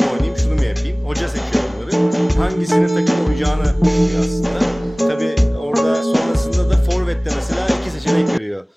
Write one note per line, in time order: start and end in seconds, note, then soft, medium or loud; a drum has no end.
0.00 1.86 A#3 medium
0.00 1.87 G#4 medium
0.00 1.88 C#5 medium
0.00 snare medium
0.20 kick medium
0.38 1.88 A#1 medium
0.38 closed hi-hat medium
0.38 shaker medium
0.58 kick medium
0.58 shaker soft
0.76 closed hi-hat medium
0.76 shaker soft
1.15 snare soft
1.15 closed hi-hat medium
1.15 shaker medium
1.35 snare soft
1.35 triangle medium
1.35 shaker medium
1.53 snare loud
1.53 closed hi-hat medium
1.53 shaker soft
1.91 2.64 F3 medium
1.91 2.64 D#4 medium
1.91 2.65 A4 medium
1.91 snare soft
1.91 closed hi-hat medium
1.91 shaker medium
2.12 snare medium
2.12 triangle medium
2.12 shaker soft
2.29 2.47 F1 medium
2.29 kick loud
2.29 closed hi-hat medium
2.29 shaker soft
2.50 closed hi-hat soft
2.67 3.79 F3 medium
2.67 3.80 D#4 medium
2.67 closed hi-hat medium
2.67 shaker medium
2.72 3.81 A4 loud
2.87 triangle medium
2.87 shaker medium
3.07 snare loud
3.07 closed hi-hat medium
3.07 shaker soft
3.27 kick medium
3.45 4.95 F1 medium
3.45 closed hi-hat medium
3.45 shaker loud
3.65 kick medium
3.65 shaker medium
3.82 4.93 F3 medium
3.82 4.95 D#4 medium
3.82 open hi-hat medium
3.82 shaker soft
3.87 4.96 A4 medium
4.22 closed hi-hat medium
4.22 shaker medium
4.42 snare soft
4.42 shaker soft
4.60 snare loud
4.60 closed hi-hat medium
4.60 shaker soft
4.98 5.71 A#3 medium
4.98 5.72 G#4 medium
4.98 5.72 C#5 medium
4.98 closed hi-hat medium
4.98 shaker medium
5.19 shaker medium
5.37 5.55 A#1 medium
5.37 kick loud
5.37 closed hi-hat medium
5.37 shaker soft
5.74 8.01 A#3 medium
5.74 8.02 G#4 medium
5.74 closed hi-hat medium
5.74 shaker loud
5.78 8.03 C#5 loud
5.95 triangle medium
5.95 shaker medium
6.14 snare loud
6.14 closed hi-hat medium
6.14 shaker soft
6.35 kick medium
6.52 8.03 A#1 loud
6.52 closed hi-hat medium
6.52 shaker medium
6.72 kick medium
6.72 shaker soft
6.90 closed hi-hat medium
6.90 shaker soft
7.29 snare soft
7.29 closed hi-hat medium
7.29 shaker medium
7.49 snare soft
7.49 triangle medium
7.49 shaker soft
7.67 snare loud
7.67 closed hi-hat medium
7.67 shaker soft
8.06 8.38 F3 medium
8.06 8.38 D#4 medium
8.06 8.38 A4 medium
8.06 snare soft
8.06 closed hi-hat medium
8.06 shaker medium
8.26 snare medium
8.26 triangle medium
8.26 shaker medium